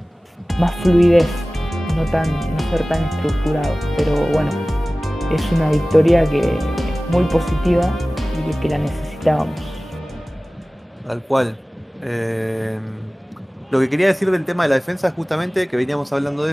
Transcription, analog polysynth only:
0.50 G#3 C4 F4 G5
1.55 G#3 C4 F4 G#4
1.72 G#3 C4 F4 G5
3.29 A#3 D4 F4 G4
4.34 A#3 D4 F4 A#4
4.51 A#3 D4 F4 G4
6.08 C4 D4 D#4 G4
7.13 C4 D4 D#4 A#4
7.30 C4 D#4 G4 D5
8.87 D#3 G3 A#3 G4
9.92 G3 A#3 D#4 A#4
10.09 D#3 G3 A#3 G4
11.14 G3 A#3 D#4 A#4

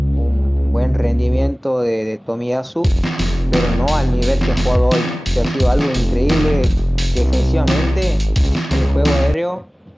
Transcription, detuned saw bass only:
Already playing: C#2
2.84 F1
3.19 F1
3.37 F1
3.88 F1
4.57 F1
5.26 F1
5.60 F1
5.95 F1
6.13 F1
6.64 F1
7.17 C2
8.02 G#1
8.36 C#2
8.71 C#2
8.89 C#2

